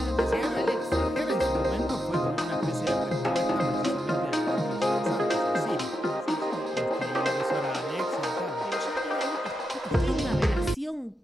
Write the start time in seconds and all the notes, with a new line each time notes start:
Already playing: C2 A#3 D#4 G4 C5, riser
0.08 tambourine
0.18 C2 C4 F4 G4 A#4 D#5, cross-stick, tambourine
0.32 cross-stick, djembe tone
0.43 D#4, tambourine, djembe slap
0.57 C4 G4 A#4 D#5, tambourine, djembe tone
0.67 cross-stick, tambourine
0.81 tambourine
0.92 D#2 C4 G4 A#4 C5 D#5, tambourine, djembe tone
1.05 tambourine
1.16 C5, tambourine, djembe tone
1.29 C4 G4 A#4 D#5, tambourine
1.40 C2 C5, tambourine, djembe slap
1.54 tambourine, djembe tone
1.64 C5, tambourine
1.79 C4 G4 A#4 D#5, tambourine, djembe tone
1.89 G1 C4, tambourine
2.03 tambourine
2.14 F1 G#3 C4 F4 G#4 D#5, mid tom, tambourine
2.27 djembe tone
2.38 D#4, open hi-hat, tambourine, djembe slap
2.52 C4 F4 G#4 D#5, tambourine
2.63 mid tom, tambourine, djembe tone
2.76 tambourine
2.87 G#1 C4 F4 G#4 C5 D#5, open hi-hat, tambourine, djembe tone
3.01 tambourine
3.11 C5, mid tom, tambourine
3.24 C4 F4 G#4 D#5, tambourine, djembe slap, djembe tone
3.35 C5, open hi-hat, tambourine
3.49 F1, tambourine, djembe slap, djembe tone
3.60 C5, mid tom, tambourine
3.73 C4 F4 G#4 D#5, tambourine
3.84 C4, open hi-hat, tambourine, djembe tone
3.98 tambourine
4.08 F1 C4 F4 G#4 A#4 D#5, mid tom, tambourine, djembe tone
4.33 D#4, open hi-hat, tambourine, djembe slap
4.47 C4 F4 G#4 D#5, tambourine, djembe tone
4.58 mid tom, tambourine
4.71 tambourine, djembe tone
4.82 G#1 C4 F4 G#4 C5 D#5, open hi-hat, tambourine
4.96 tambourine
5.06 C5, mid tom, tambourine, djembe tone
5.20 C4 F4 G#4 D#5, tambourine
5.30 F1 C5, open hi-hat, tambourine, djembe slap, djembe tone
5.45 tambourine
5.55 C5, mid tom, tambourine
5.69 C4 F4 G#4 D#5, tambourine, djembe tone
5.79 C4, open hi-hat, tambourine
5.93 tambourine, djembe tone
6.04 C2 A#3 C4 D#4 F4 G4 A#4 C5 D#5, mid tom, tambourine
6.28 D#4, open hi-hat, mid tom, tambourine, djembe slap, djembe tone
6.42 C4 G4 A#4 D#5, tambourine
6.52 mid tom, tambourine, djembe tone
6.66 tambourine
6.77 D#2 C4 G4 A#4 C5 D#5, open hi-hat, mid tom, tambourine
6.91 tambourine, djembe tone
7.01 C5, mid tom, tambourine
7.15 C4 G4 A#4 D#5, tambourine, djembe slap, djembe tone
7.26 C5, open hi-hat, mid tom, tambourine
7.39 C2, tambourine, djembe slap
7.50 C5, mid tom, tambourine, djembe tone
7.64 C4 G4 A#4 D#5, tambourine
7.75 C4, open hi-hat, mid tom, tambourine, djembe tone
7.88 tambourine
7.99 C2 C4 F4 G4 A#4 D#5, mid tom, tambourine
8.13 mid tom, tambourine, djembe tone
8.23 D#4, open hi-hat, mid tom, tambourine, djembe slap
8.37 C4 G4 A#4 D#5, mid tom, tambourine, djembe tone
8.48 mid tom, tambourine
8.61 mid tom, tambourine
8.72 D#2 C4 G4 A#4 C5 D#5, open hi-hat, mid tom, tambourine, djembe tone
8.85 mid tom, tambourine
8.96 C5, mid tom, tambourine, djembe tone
9.10 C4 G4 A#4 D#5, mid tom, tambourine
9.21 C5, open hi-hat, mid tom, tambourine, djembe slap
9.35 mid tom, tambourine, djembe tone
9.45 C5, mid tom, tambourine
9.59 C4 G4 A#4 D#5, mid tom, tambourine, djembe tone
9.70 G1 C4, open hi-hat, mid tom, tambourine
9.83 mid tom, tambourine
9.94 F1 G#3 D#4 F4 C5, kick, cross-stick, crash, tambourine, impact, high conga, low conga
10.08 C4
10.18 open hi-hat, tambourine, muted conga, low conga
10.32 tambourine, high conga, low conga
10.43 G#4, kick, cross-stick, clap, tambourine
10.57 F4, tambourine, muted conga
10.67 G#1 F4, open hi-hat, tambourine